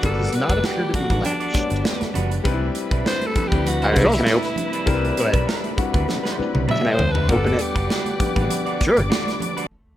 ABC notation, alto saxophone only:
X:1
M:4/4
L:1/8
Q:"Swing 16ths" 1/4=99
K:G
V:1 name="Alto saxophone"
A B G F D3 z | z2 (3c A G F E3- | E2 z4 (3e c B | A G4- G z2 |]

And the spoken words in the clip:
that does not appear to be latched. All right. also- Can I open? Go ahead. Can I open it? Sure.